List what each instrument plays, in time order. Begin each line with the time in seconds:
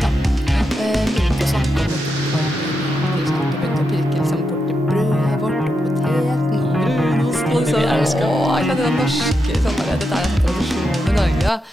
Already playing: picked electric bass C#2, ambient pad C#3 C4 D#4 F4
0.01 overdriven electric guitar C#3, kick, ride
0.25 picked electric bass C#2, kick, ride
0.37 ride
0.48 overdriven electric guitar C#3, kick, ride
0.61 picked electric bass C#2, snare
0.71 snare, ride
0.94 picked electric bass G#1, snare, ride
1.07 snare, ride
1.17 overdriven electric guitar F3, kick, ride
1.30 picked electric bass C#2, snare
1.40 overdriven electric guitar C#3, snare, ride
1.53 overdriven electric guitar C3
1.64 ride
1.77 picked electric bass G#1, overdriven electric guitar G#3, snare
1.87 ambient pad C#3 F#3 D#4 F4, overdriven electric guitar D#3, downlifter
2.34 overdriven electric guitar D#3
3.03 overdriven electric guitar F#3
3.27 overdriven electric guitar D#3
3.40 overdriven electric guitar C#3
3.63 overdriven electric guitar A#3
3.73 overdriven electric guitar D#3
4.20 overdriven electric guitar D#3
4.89 overdriven electric guitar F#3
5.13 overdriven electric guitar D#3
5.26 overdriven electric guitar C#3
5.49 overdriven electric guitar A#3
5.59 overdriven electric guitar D#3, riser
6.06 overdriven electric guitar D#3
6.76 overdriven electric guitar F#3
6.99 overdriven electric guitar D#3
7.12 overdriven electric guitar C#3
7.35 overdriven electric guitar A#3
7.45 overdriven electric guitar D#3
7.92 overdriven electric guitar D#3
8.61 overdriven electric guitar F#3
8.85 overdriven electric guitar D#3
8.98 overdriven electric guitar C#3
9.21 overdriven electric guitar A#3
9.31 ambient pad C#3 F#3 D#4 F4, overdriven electric guitar D#3, kick, ride, riser
9.44 ride
9.55 picked electric bass D#2, kick, ride
9.67 snare
9.78 overdriven electric guitar D#3, snare, ride
9.91 picked electric bass D#2
10.01 ride
10.14 snare
10.24 picked electric bass C#2, ride
10.37 kick
10.48 overdriven electric guitar F#3, snare, ride
10.60 picked electric bass D#2, snare
10.71 overdriven electric guitar D#3, snare, ride
10.84 overdriven electric guitar C#3
10.94 ride
11.07 picked electric bass D#2, overdriven electric guitar A#3, kick
11.17 overdriven electric guitar D#3, kick, ride
11.41 picked electric bass D#2, kick, ride